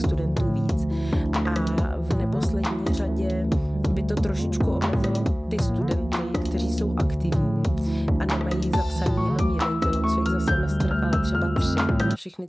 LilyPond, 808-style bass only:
\new Staff \with { instrumentName = "808-style bass" } { \clef bass \time 4/4 \key d \minor \tempo 4 = 138 d,8. a,8. d,4 d,4. | d,8. a,8 d16 d,8 r8 d,4. | d,8. d,8. d,8 f,16 d,16 f,8. a,8. | d,8. a,8 d16 d,8 r8 d,4. |
d,8. a,8. d,4 d,4. | d,8. a,8 d16 d,8 r8 d,4. | d,8. d,8. d,8 f,16 d,16 f,8. a,8. | }